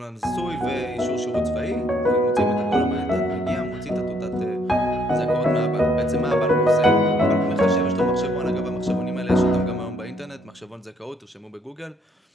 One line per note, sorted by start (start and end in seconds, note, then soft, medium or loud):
0.23 0.60 B1 soft
0.23 0.60 G#5 medium
0.61 0.95 B3 soft
0.61 0.95 D#4 soft
0.61 0.96 F#4 soft
0.61 0.98 F#5 medium
0.98 1.30 B3 soft
0.98 1.30 D#4 soft
0.98 1.31 F#4 soft
0.98 1.33 E5 medium
1.34 1.69 D#2 soft
1.34 1.87 D#5 medium
1.71 2.02 B3 soft
1.71 2.02 D#4 soft
1.71 2.03 F#4 soft
1.89 2.05 C#5 medium
2.05 2.35 B3 soft
2.05 2.36 D#4 soft
2.05 2.36 F#4 soft
2.05 2.38 B4 medium
2.37 2.71 G#2 medium
2.37 2.69 B3 soft
2.37 2.69 D#4 soft
2.37 2.69 G#4 soft
2.37 2.72 G#5 medium
2.72 3.09 E2 medium
2.72 3.06 B3 soft
2.72 3.07 C#4 soft
2.72 3.07 G#4 soft
2.72 3.10 F#5 medium
3.09 3.47 F#2 soft
3.09 3.44 A#3 soft
3.09 3.45 C#4 soft
3.09 3.45 F#4 soft
3.09 3.45 E5 medium
3.47 3.87 B1 soft
3.47 3.88 E5 medium
3.89 4.27 F#3 soft
3.89 4.28 B3 soft
3.89 4.28 F#4 soft
3.89 4.51 D#5 soft
4.33 4.67 F#3 soft
4.33 4.67 B3 soft
4.33 4.67 F#4 soft
4.70 5.07 B1 soft
4.70 5.06 D#5 medium
4.70 5.08 G#5 medium
5.09 5.43 D#3 soft
5.09 5.43 B3 soft
5.09 5.43 F#4 soft
5.09 5.27 D#5 medium
5.09 5.28 F#5 medium
5.28 5.46 B4 medium
5.28 5.46 D#5 medium
5.44 5.77 D#3 soft
5.44 5.77 B3 soft
5.44 5.77 F#4 soft
5.44 5.78 C#5 medium
5.44 5.79 E5 medium
5.79 6.14 D#2 soft
5.79 6.29 B4 medium
5.79 6.33 D#5 medium
6.14 6.46 D#3 soft
6.14 6.46 B3 soft
6.14 6.47 F#4 soft
6.31 6.49 A#4 medium
6.31 6.50 C#5 medium
6.49 6.81 D#3 soft
6.49 6.81 B3 soft
6.49 6.66 F#4 medium
6.49 6.66 B4 medium
6.67 6.83 B4 medium
6.67 6.84 D#5 medium
6.84 7.19 G#2 medium
6.84 7.17 E3 soft
6.84 7.17 B3 soft
6.84 7.17 E4 soft
6.84 7.18 B4 medium
6.84 7.20 F#5 loud
7.19 7.58 G#2 medium
7.19 7.55 E3 soft
7.19 7.55 B3 soft
7.19 7.55 C#4 soft
7.19 7.56 C#5 medium
7.19 7.58 E5 medium
7.59 7.98 F#2 medium
7.59 7.95 F#3 soft
7.59 7.96 A#3 soft
7.59 7.96 C#4 soft
7.59 7.97 A#4 medium
7.59 7.98 C#5 medium
7.99 8.40 B1 medium
7.99 8.82 F#4 medium
7.99 8.85 B4 medium
8.44 8.82 F#3 soft
8.44 8.82 B3 soft
8.44 8.82 D#4 soft
8.86 9.23 F#3 soft
8.86 9.24 B3 soft
8.86 9.24 D#4 soft
9.29 9.50 B1 medium
9.29 9.50 F#2 medium
9.29 9.50 F#3 medium
9.29 9.50 B3 medium
9.29 9.51 D#4 medium
9.29 9.50 F#4 medium